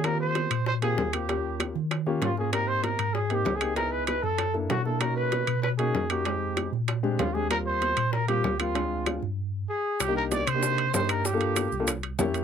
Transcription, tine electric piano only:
X:1
M:4/4
L:1/8
Q:1/4=193
K:Eb
V:1 name="Tine electric piano" clef=bass
E,3 B,,3 E,,2- | E,,3 E,3 A,,2- | A,,3 A,,3 _D,,2- | _D,,3 _G,,3 _C,2- |
_C,3 =B,,3 F,,2- | F,,3 B,,3 E,,2- | E,,3 B,,3 D,,2- | D,,3 G,,3 z2 |
[K:Cm] C,,3 C,3 G,,2- | G,,3 C,,3 F,,2 |]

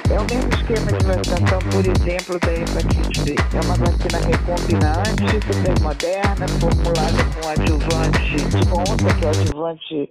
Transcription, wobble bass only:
X:1
M:4/4
L:1/16
Q:"Swing 16ths" 1/4=126
K:Gm
V:1 name="Wobble bass" clef=bass
G,,,2 G,,,3 F,,,2 G,,3 G,,, G,,4 G,,,- | G,,, z4 G,,,3 G,,,2 G,,, z2 B,,,3 | G,,,2 G,,,3 F,,,2 G,,3 G,,, G,,4 G,,,- | G,,, z4 G,,,3 G,,,3 G,,,2 z2 G,,, |
G,,,2 G,,,3 F,,,2 G,,3 G,,, G,,4 G,,, |]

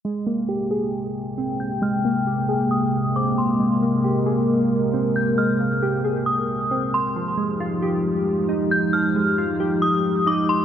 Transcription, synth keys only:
X:1
M:4/4
L:1/8
Q:1/4=135
K:Ab
V:1 name="Synth keys"
A, B, G A3 C2 | A, B, G A3 C2 | A, B, G A3 C2 | A, B, G A3 C2 |
F, A, F G3 E2 | F, A, F G3 E2 |]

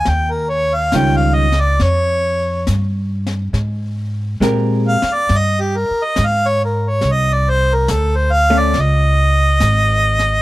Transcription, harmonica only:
X:1
M:4/4
L:1/16
Q:"Swing" 1/4=69
K:Ab
V:1 name="Harmonica"
g B d f g f e =d _d4 z4 | z6 f =d e G B e f _d B d | e =d c B =A c f d e8 |]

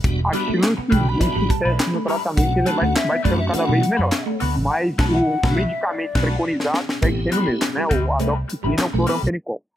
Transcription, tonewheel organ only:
X:1
M:4/4
L:1/16
Q:1/4=103
K:Bphr
V:1 name="Tonewheel organ"
[G,B,DF] z [G,B,DF]2 z2 [F,G,B,DF]4 z6 | [A,^CDF] z [A,CDF]2 z2 [A,CDF]4 z6 | z2 [A,DF]2 z [A,DF]2 z3 [A,DF]2 z4 | [B,CEG]4 z8 z [DB] [CA] [B,G] |]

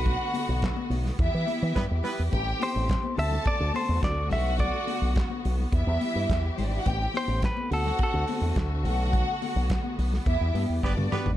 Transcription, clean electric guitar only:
X:1
M:4/4
L:1/8
Q:1/4=106
K:Bphr
V:1 name="Clean electric guitar"
B3 z4 z | z c2 e d c d e | d2 z6 | z c B A A4- |
A6 z2 |]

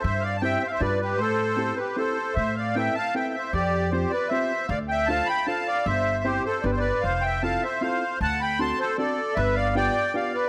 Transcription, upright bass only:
X:1
M:3/4
L:1/8
Q:1/4=154
K:C
V:1 name="Upright bass" clef=bass
G,,4 G,,2 | A,,4 z2 | A,,4 z2 | F,,4 z2 |
D,,4 z2 | G,,,4 G,,,2 | F,,,4 z2 | D,,4 z2 |
G,,,4 z2 |]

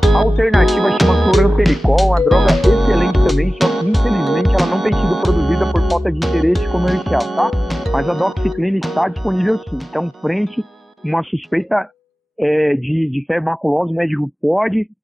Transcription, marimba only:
X:1
M:4/4
L:1/16
Q:"Swing 16ths" 1/4=92
K:G#m
V:1 name="Marimba"
G z2 F z2 A z G3 z2 B z c | A z2 F z2 A z3 A z4 z | G z2 F z2 A z G3 z2 B z c | A z2 F z2 A z3 A z4 z |
G z2 F z2 G z B3 z2 B z B |]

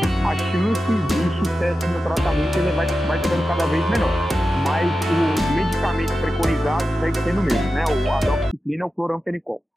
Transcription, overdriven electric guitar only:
X:1
M:12/8
L:1/16
Q:3/8=56
K:D
V:1 name="Overdriven electric guitar"
F8 z4 [Fd]2 [Fd]2 [Fd]2 [A=c]2 [Ac]2 [Ac]2 | [FA]2 [FA]2 [FA]2 A8 z4 f2 e ^d =d e |]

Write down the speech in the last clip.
a chance de sucesso no tratamento ele vai, vai ficando cada vez menor mas o medicamento preconizado segue sendo o mesmo, né? A doxiciclina ou cloramfenicol.